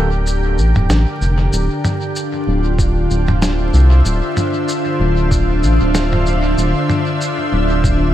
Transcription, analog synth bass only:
Already playing: D1
0.58 A1
0.76 D1
0.90 A1
1.21 F1
1.53 D1
2.47 D1
3.10 D1
3.73 C2
4.05 D1
5.00 D1
5.63 A1
5.81 D1
6.57 D1
7.52 D1

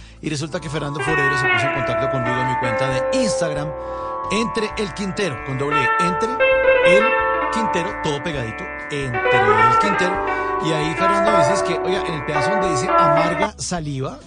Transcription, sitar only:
0.99 G4
1.07 F#4
1.44 F4
1.63 E4
2.26 D4
2.63 C4
5.71 A4
6.40 C5
6.64 B4 C5
6.75 B4
6.83 C5
7.00 A4
7.34 E4
7.41 D4
9.14 F#4
9.25 B4
9.34 A4
9.58 A4
9.83 D4
9.93 G4
10.27 F#4
10.97 E4
11.27 E4
11.49 F#4
12.34 F#4
12.88 E4
13.17 D4

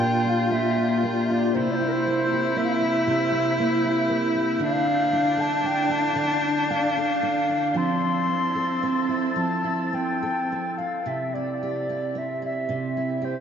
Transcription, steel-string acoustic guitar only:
Already playing: A#3 D4 G4
0.00 A#2
0.25 D4
0.51 A#3
0.77 G4
1.03 A#3
1.30 D4
1.54 C3
1.81 E4
2.07 A#3
2.33 G4
2.56 A#3
2.82 E4
3.07 C3
3.32 E4
3.59 A#3
3.84 G4
4.10 A#3
4.35 E4
4.59 D3
5.13 D4
5.37 A4
5.64 D4
5.89 E4
6.15 D3
6.70 D4
6.97 A4
7.23 D4
7.49 E4
7.74 F3
8.00 E4
8.27 C4
8.55 A4
8.83 C4
9.09 E4
9.36 F3
9.64 E4
9.93 C4
10.23 A4
10.52 C4
10.78 E4
11.06 C3
11.35 E4
11.63 G4
11.89 E4
12.15 C4
12.42 E4
12.69 C3
12.97 E4
13.22 G4

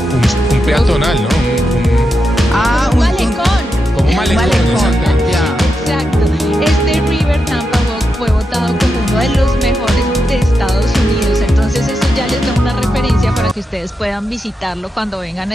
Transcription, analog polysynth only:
Already playing: F3 F4
0.24 G#3 G#4
0.77 G#3 G#4
1.31 B3 B4
1.85 A#3 A#4
2.12 A#3 A#4
3.99 F#3 F#4
4.53 A#3 A#4
5.07 A#3 A#4
6.13 G#3 G#4
6.40 G#3 G#4
8.81 F3 F4
9.35 C#4 C#5
9.89 B3 B4
10.42 A#3 A#4
10.96 G#3 G#4
12.56 G#3 G#4
13.10 F#3 F#4
13.37 C#4 C#5

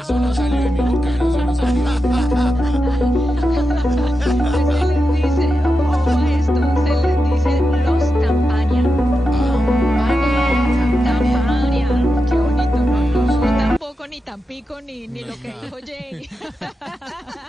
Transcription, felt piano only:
0.09 B3
0.37 D4
0.51 C#4
0.79 B3
0.93 D4
1.21 E4
1.34 D4
1.62 B3
1.76 D4
2.04 B3
2.18 D4
2.32 B3
2.59 D4
2.74 C#4
3.01 B3
3.15 D4
3.43 E4
3.56 D4
3.84 B3
3.98 D4
4.26 B3
4.39 D4
4.54 D4
4.81 F#4
4.96 D4
5.23 C#4
5.37 D4
5.64 E4
5.78 D4
6.06 B3
6.20 D4
6.48 B3
6.62 C#4
6.76 D4
7.03 F#4
7.17 D4
7.45 C#4
7.59 D4
7.87 E4
8.01 D4
8.29 B3
8.43 D4
8.71 B3
8.84 C#4
8.98 B3
9.26 D4
9.40 C#4
9.68 B3
9.81 D4
10.09 E4
10.23 D4
10.51 B3
10.65 D4
10.93 B3
11.07 D4
11.20 B3
11.48 D4
11.62 C#4
11.90 B3
12.04 D4
12.31 E4
12.45 D4
12.73 B3
12.87 D4
13.15 B3
13.28 D4
13.43 C#4
13.70 E4

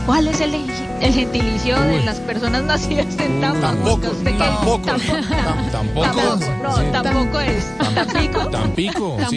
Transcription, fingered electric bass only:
Already playing: B1
0.17 A1
1.41 B1
2.47 F#1
2.83 F#1
4.26 A#1
5.33 B1
5.89 A1
7.12 B1
8.19 F#1
8.54 F#1

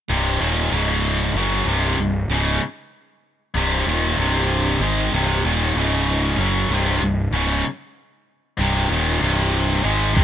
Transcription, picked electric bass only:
0.10 C1
0.41 D#1
0.72 C#1
1.34 F#1
1.65 C1
1.97 C1
2.28 C#1
3.55 C1
3.86 D#1
4.17 C1
4.79 G#1
5.12 C1
5.44 D#1
5.75 C#1
6.37 F#1
6.68 C1
7.00 C1
7.31 C#1
8.59 C1
8.90 D#1
9.21 C1
9.84 G#1
10.17 C1

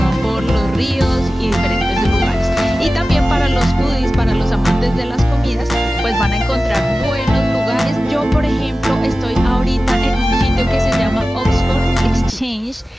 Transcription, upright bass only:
Already playing: C2
0.75 G1
1.01 F1
2.05 F1
2.57 G1
2.84 G1
3.10 F1
4.14 F1
4.92 A1
5.18 A#1
6.23 A#1
6.75 C2
7.01 G1
7.28 A1
8.32 A1
9.10 G1
9.37 F1
10.41 F1
10.93 G1
11.19 G1
11.45 F1

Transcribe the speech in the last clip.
van por los ríos y diferentes lugares. Y también para los foodies, para los amantes de las comidas, pues van a encontrar buenos lugares. Yo, por ejemplo, estoy ahorita en un sitio que se llama Oxford Exchange